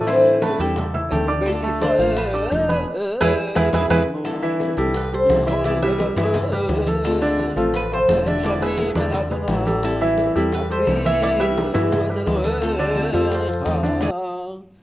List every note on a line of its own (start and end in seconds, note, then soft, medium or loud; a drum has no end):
0.00 0.54 A2 medium
0.06 0.35 E3 medium
0.06 0.40 E3 medium
0.06 0.41 G3 medium
0.06 0.41 C4 medium
0.06 0.35 E4 medium
0.06 0.41 E4 medium
0.06 0.42 C5 medium
0.06 0.36 E5 medium
0.06 high bongo medium
0.06 maracas medium
0.24 high bongo soft
0.24 high conga soft
0.24 maracas medium
0.41 0.58 E3 medium
0.41 0.59 G3 soft
0.41 0.56 A3 medium
0.41 0.59 C4 medium
0.41 0.58 E4 medium
0.41 0.56 A4 medium
0.41 0.60 B4 medium
0.41 0.56 A5 medium
0.41 high bongo medium
0.41 high conga medium
0.41 maracas medium
0.59 1.08 E2 medium
0.59 0.88 G3 medium
0.59 0.77 G3 medium
0.59 0.76 C4 medium
0.59 0.76 E4 medium
0.59 0.88 G4 medium
0.59 1.09 A4 medium
0.59 0.88 G5 medium
0.59 high conga soft
0.59 maracas soft
0.76 muted nylon-string guitar stroke medium
0.76 high bongo medium
0.76 high conga soft
0.76 low conga medium
0.76 maracas medium
0.94 1.08 E4 medium
0.94 1.08 E5 medium
0.94 1.09 E6 medium
0.94 high bongo soft
0.94 high conga soft
0.94 low conga medium
1.11 1.93 D2 medium
1.11 1.46 E3 medium
1.11 1.46 G3 medium
1.11 1.25 A3 medium
1.11 1.46 C4 medium
1.11 1.47 E4 medium
1.11 1.47 G4 medium
1.11 1.26 A4 medium
1.11 1.26 A5 medium
1.11 high bongo soft
1.11 low bongo medium
1.11 high conga medium
1.11 maracas medium
1.28 1.57 D4 medium
1.28 1.57 D5 medium
1.28 1.57 D6 medium
1.28 high conga soft
1.28 maracas soft
1.46 1.81 D3 medium
1.46 1.81 A3 medium
1.46 1.81 D4 medium
1.46 1.82 F4 medium
1.46 1.79 A4 medium
1.46 high bongo medium
1.46 high conga soft
1.46 maracas medium
1.63 1.78 A3 medium
1.63 1.78 A4 medium
1.63 1.78 A5 medium
1.63 high bongo soft
1.63 high conga soft
1.81 1.95 D3 medium
1.81 1.98 D3 medium
1.81 1.99 A3 soft
1.81 1.96 D4 medium
1.81 1.99 D4 medium
1.81 1.98 F4 medium
1.81 2.17 C5 medium
1.81 1.96 D5 medium
1.81 high bongo medium
1.81 high conga medium
1.81 maracas medium
1.98 2.47 A1 medium
1.98 2.27 F3 medium
1.98 2.16 A3 medium
1.98 2.16 D4 medium
1.98 2.16 F4 medium
1.98 2.28 F4 medium
1.98 2.28 F5 medium
1.98 high conga soft
1.98 maracas soft
2.17 2.33 B4 medium
2.17 muted nylon-string guitar stroke medium
2.17 high bongo medium
2.17 high conga soft
2.17 maracas medium
2.33 2.62 D4 medium
2.33 2.69 A4 medium
2.33 2.62 D5 medium
2.33 2.62 D6 medium
2.33 high bongo soft
2.33 high conga soft
2.33 maracas medium
2.51 2.84 E1 medium
2.51 2.85 D3 soft
2.51 2.86 A3 medium
2.51 2.86 D4 medium
2.51 2.86 F4 medium
2.51 high bongo soft
2.51 low bongo medium
2.51 high conga medium
2.51 maracas medium
2.69 2.83 B3 medium
2.69 2.85 G#4 medium
2.69 2.83 B4 medium
2.69 2.83 B5 medium
2.69 high conga medium
2.69 maracas soft
3.21 3.34 E2 medium
3.21 3.32 E3 medium
3.21 3.32 G#3 medium
3.21 3.32 B3 medium
3.21 3.32 E4 loud
3.21 3.32 G#4 loud
3.21 3.33 G#4 medium
3.21 3.32 B4 loud
3.21 3.33 B4 medium
3.21 high bongo medium
3.21 high conga medium
3.21 maracas loud
3.55 3.69 E2 medium
3.55 3.67 E3 loud
3.55 3.67 G#3 medium
3.55 3.67 B3 medium
3.55 3.67 E4 medium
3.55 3.68 E4 medium
3.55 3.67 G#4 medium
3.55 3.68 G#4 medium
3.55 3.67 B4 loud
3.55 3.68 B4 medium
3.55 high bongo medium
3.55 high conga loud
3.55 maracas medium
3.72 3.86 E2 medium
3.72 3.84 E3 medium
3.72 3.84 G#3 medium
3.72 3.84 B3 medium
3.72 3.85 E4 medium
3.72 3.85 G#4 medium
3.72 3.85 B4 medium
3.72 high bongo medium
3.72 high conga loud
3.72 maracas loud
3.90 4.03 E2 loud
3.90 4.01 E3 medium
3.90 4.01 G#3 loud
3.90 4.01 B3 medium
3.90 4.02 E4 medium
3.90 4.01 E4 medium
3.90 4.02 G#4 medium
3.90 4.02 B4 loud
3.90 4.02 B4 medium
3.90 high bongo medium
3.90 high conga medium
3.90 maracas medium
4.24 4.58 E3 medium
4.24 4.59 G3 medium
4.24 4.60 C4 medium
4.24 4.60 E4 medium
4.24 4.91 A4 medium
4.24 high bongo medium
4.24 high conga soft
4.24 maracas medium
4.42 4.71 E3 medium
4.42 4.71 E4 medium
4.42 4.71 E5 loud
4.42 high conga soft
4.42 maracas soft
4.59 4.77 E3 soft
4.59 4.77 G3 medium
4.59 4.77 C4 medium
4.59 4.76 E4 medium
4.59 high bongo medium
4.59 high conga medium
4.59 maracas soft
4.77 5.26 C2 medium
4.77 5.06 G3 medium
4.77 4.94 G3 medium
4.77 4.95 C4 medium
4.77 4.94 E4 medium
4.77 5.06 G4 medium
4.77 5.06 A4 medium
4.77 high conga soft
4.77 maracas medium
4.94 5.12 B4 medium
4.94 muted nylon-string guitar stroke medium
4.94 high bongo medium
4.94 high conga soft
4.94 maracas medium
5.12 5.41 G3 medium
5.12 5.41 G4 medium
5.12 5.42 A4 medium
5.12 5.47 C5 medium
5.12 high conga soft
5.12 maracas soft
5.29 6.11 C2 loud
5.29 5.64 E3 medium
5.29 5.64 G3 medium
5.29 5.65 C4 medium
5.29 5.64 E4 medium
5.29 high bongo medium
5.29 low bongo medium
5.29 high conga medium
5.29 maracas soft
5.47 5.61 E3 medium
5.47 5.61 E4 medium
5.47 5.62 E5 medium
5.47 5.65 E5 loud
5.47 high conga medium
5.47 maracas medium
5.64 5.99 C3 medium
5.64 5.79 E3 medium
5.64 5.98 E3 medium
5.64 5.98 G3 medium
5.64 5.99 B3 medium
5.64 5.79 E4 medium
5.64 5.99 E4 medium
5.64 5.82 D5 loud
5.64 5.79 E5 medium
5.64 high bongo medium
5.64 high conga soft
5.64 maracas medium
5.82 6.11 G3 medium
5.82 6.11 G4 medium
5.82 6.11 B4 medium
5.82 6.83 E5 loud
5.82 high conga soft
5.82 maracas soft
5.99 6.16 E3 soft
5.99 6.16 G3 medium
5.99 6.16 B3 medium
5.99 6.15 E4 soft
5.99 high bongo medium
5.99 high conga medium
5.99 maracas soft
6.16 6.65 G2 medium
6.16 6.46 E3 medium
6.16 6.34 E3 medium
6.16 6.34 G3 medium
6.16 6.34 B3 medium
6.16 6.33 E4 medium
6.16 6.46 E4 medium
6.16 6.46 E5 medium
6.16 high bongo soft
6.16 high conga loud
6.16 maracas medium
6.34 muted nylon-string guitar stroke medium
6.34 high bongo medium
6.34 high conga soft
6.34 low conga medium
6.34 maracas medium
6.52 6.81 G3 medium
6.52 6.81 G4 medium
6.52 6.81 B4 medium
6.52 high bongo soft
6.52 high conga soft
6.52 low conga medium
6.52 maracas soft
6.69 7.50 D2 loud
6.69 7.03 E3 medium
6.69 7.03 G3 soft
6.69 7.04 B3 medium
6.69 7.04 E4 medium
6.69 high bongo medium
6.69 low bongo medium
6.69 high conga medium
6.69 maracas soft
6.86 7.16 A4 medium
6.86 high bongo soft
6.86 high conga medium
6.86 maracas medium
7.04 7.39 D3 medium
7.04 7.39 A3 medium
7.04 7.39 C4 medium
7.04 7.39 F4 medium
7.04 7.76 A4 medium
7.04 high bongo medium
7.04 high conga soft
7.04 maracas medium
7.21 7.50 D3 loud
7.21 7.50 D4 loud
7.21 7.51 D5 medium
7.21 high conga soft
7.21 maracas soft
7.38 7.56 D3 medium
7.38 7.56 A3 soft
7.38 7.56 C4 soft
7.38 7.55 F4 medium
7.38 high bongo medium
7.38 high conga medium
7.38 maracas soft
7.56 8.05 A1 medium
7.56 7.85 F3 medium
7.56 7.74 A3 medium
7.56 7.74 C4 medium
7.56 7.73 F4 medium
7.56 7.85 F4 medium
7.56 7.85 A4 medium
7.56 maracas medium
7.74 7.93 B4 loud
7.74 muted nylon-string guitar stroke medium
7.74 high bongo medium
7.74 high conga soft
7.74 maracas medium
7.91 8.20 F3 medium
7.91 8.20 F4 medium
7.91 8.21 A4 medium
7.91 8.25 C5 medium
7.91 high conga soft
7.91 maracas soft
8.08 8.90 E1 loud
8.08 8.42 D3 medium
8.08 8.43 A3 medium
8.08 8.43 C4 medium
8.08 8.44 F4 medium
8.08 high bongo medium
8.08 low bongo medium
8.08 high conga medium
8.08 maracas soft
8.26 8.41 D3 medium
8.26 8.41 D4 medium
8.26 8.41 D5 medium
8.26 8.45 E5 medium
8.26 high conga medium
8.26 maracas medium
8.43 8.77 B2 medium
8.43 8.77 D3 medium
8.43 8.58 D3 medium
8.43 8.77 G#3 medium
8.43 8.78 B3 medium
8.43 8.58 D4 medium
8.43 8.78 E4 medium
8.43 8.59 D5 medium
8.43 8.62 D5 loud
8.43 high bongo medium
8.43 high conga soft
8.43 maracas medium
8.61 8.90 G#3 medium
8.61 8.90 G#4 medium
8.61 8.90 B4 medium
8.61 9.62 E5 loud
8.61 high conga soft
8.61 maracas soft
8.78 8.95 D3 medium
8.78 8.95 G#3 medium
8.78 8.95 B3 medium
8.78 8.94 E4 soft
8.78 high bongo medium
8.78 high conga medium
8.78 maracas soft
8.95 9.44 E2 medium
8.95 9.25 D3 medium
8.95 9.12 D3 medium
8.95 9.11 G#3 medium
8.95 9.12 B3 medium
8.95 9.25 D4 medium
8.95 9.12 E4 medium
8.95 9.25 D5 medium
8.95 high bongo soft
8.95 high conga loud
8.95 maracas medium
9.12 muted nylon-string guitar stroke medium
9.12 high bongo medium
9.12 high conga soft
9.12 low conga medium
9.12 maracas medium
9.31 9.59 G#3 medium
9.31 9.60 G#4 medium
9.31 9.60 B4 medium
9.31 high bongo soft
9.31 high conga soft
9.31 low conga medium
9.31 maracas soft
9.47 10.29 A1 medium
9.47 9.82 D3 medium
9.47 9.82 G#3 soft
9.47 9.82 B3 medium
9.47 9.83 E4 medium
9.47 high bongo medium
9.47 low bongo medium
9.47 high conga medium
9.47 maracas soft
9.66 9.95 G4 medium
9.66 9.95 A4 medium
9.66 high bongo soft
9.66 high conga medium
9.66 maracas medium
9.82 10.17 E3 medium
9.82 10.17 G3 medium
9.82 10.17 C4 medium
9.82 10.18 E4 medium
9.82 10.54 A4 loud
9.82 high bongo medium
9.82 high conga soft
9.82 maracas medium
10.01 10.29 E3 medium
10.01 10.29 E4 medium
10.01 10.30 E5 loud
10.01 high conga soft
10.01 maracas soft
10.18 10.35 E3 soft
10.18 10.35 G3 medium
10.18 10.35 C4 medium
10.18 10.35 E4 medium
10.18 high bongo medium
10.18 high conga soft
10.18 maracas soft
10.35 10.84 E2 medium
10.35 10.64 G3 medium
10.35 10.52 G3 medium
10.35 10.52 C4 medium
10.35 10.52 E4 medium
10.35 10.64 G4 medium
10.35 10.64 A4 medium
10.35 high conga soft
10.35 maracas medium
10.52 10.71 B4 medium
10.52 muted nylon-string guitar stroke medium
10.52 high bongo medium
10.52 high conga soft
10.52 maracas medium
10.70 10.99 G3 medium
10.70 10.99 G4 medium
10.70 10.99 A4 medium
10.70 11.07 C5 medium
10.70 high conga soft
10.70 maracas soft
10.87 11.69 C2 medium
10.87 11.22 E3 medium
10.87 11.22 G3 medium
10.87 11.22 C4 medium
10.87 11.22 E4 medium
10.87 high bongo medium
10.87 low bongo medium
10.87 high conga medium
10.87 maracas soft
11.05 11.19 E3 medium
11.05 11.20 E4 medium
11.05 11.20 E5 medium
11.05 11.23 E5 loud
11.05 high conga medium
11.05 maracas medium
11.22 11.57 C3 medium
11.22 11.37 E3 medium
11.22 11.55 E3 medium
11.22 11.57 G3 medium
11.22 11.57 B3 medium
11.22 11.37 E4 medium
11.22 11.57 E4 medium
11.22 11.28 D5 loud
11.22 11.37 E5 medium
11.22 high bongo medium
11.22 high conga soft
11.22 maracas medium
11.39 11.68 G3 medium
11.39 11.68 G4 medium
11.39 11.68 B4 medium
11.39 12.41 E5 loud
11.39 high conga soft
11.39 maracas soft
11.57 11.74 E3 soft
11.57 11.74 G3 soft
11.57 11.73 B3 medium
11.57 11.72 E4 medium
11.57 high bongo medium
11.57 high conga medium
11.57 maracas soft
11.73 12.23 G2 medium
11.73 12.03 E3 medium
11.73 11.91 E3 soft
11.73 11.92 G3 medium
11.73 11.91 B3 medium
11.73 11.91 E4 medium
11.73 12.03 E4 medium
11.73 12.03 E5 medium
11.73 high bongo soft
11.73 high conga loud
11.73 maracas medium
11.92 muted nylon-string guitar stroke medium
11.92 high bongo medium
11.92 high conga soft
11.92 low conga medium
11.92 maracas medium
12.09 12.38 G3 medium
12.09 12.38 G4 medium
12.09 12.38 B4 medium
12.09 high bongo soft
12.09 high conga soft
12.09 maracas soft
12.26 13.08 D2 loud
12.26 12.60 E3 medium
12.26 12.61 G3 medium
12.26 12.61 B3 medium
12.26 12.61 E4 medium
12.26 high bongo medium
12.26 low bongo medium
12.26 high conga medium
12.26 maracas soft
12.44 12.73 A4 medium
12.44 high bongo soft
12.44 high conga medium
12.44 maracas medium
12.61 12.95 D3 medium
12.61 12.95 A3 medium
12.61 12.96 C4 medium
12.61 12.96 F4 medium
12.61 13.28 A4 medium
12.61 high bongo medium
12.61 maracas medium
12.79 13.07 D3 loud
12.79 13.08 D4 medium
12.79 13.08 D5 medium
12.79 high conga soft
12.79 maracas soft
12.96 13.13 D3 medium
12.96 13.12 A3 medium
12.96 13.12 C4 medium
12.96 13.11 F4 medium
12.96 high bongo medium
12.96 high conga medium
12.96 maracas soft
13.12 13.62 F2 medium
13.12 13.42 F3 medium
13.12 13.29 A3 medium
13.12 13.29 C4 medium
13.12 13.30 F4 medium
13.12 13.43 F4 medium
13.12 13.43 A4 medium
13.12 high conga soft
13.12 maracas medium
13.30 muted nylon-string guitar stroke medium
13.30 high bongo medium
13.30 high conga soft
13.30 maracas medium
13.34 14.05 C5 medium
13.48 13.77 F3 medium
13.48 13.77 F4 medium
13.48 13.77 A4 medium
13.48 high conga soft
13.48 maracas soft
13.65 14.11 E2 medium
13.65 13.99 D3 medium
13.65 14.00 A3 medium
13.65 14.00 C4 medium
13.65 14.01 F4 medium
13.65 high bongo medium
13.65 low bongo medium
13.65 high conga medium
13.65 maracas soft
13.83 13.98 D3 medium
13.83 13.98 D4 medium
13.83 13.98 D5 medium
13.83 high conga medium
13.83 maracas medium
14.00 14.11 B2 medium
14.00 14.11 D3 medium
14.00 14.11 G#3 medium
14.00 14.11 B3 medium
14.00 14.11 D4 medium
14.00 14.11 E4 medium
14.00 14.11 G#4 medium
14.00 14.11 D5 medium
14.00 high bongo medium
14.00 high conga soft
14.00 maracas medium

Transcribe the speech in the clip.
אל כל בית ישראל לאמור אם בכל לבבכם אתם שבים אל אדוני הסירו את אלוהי הנכר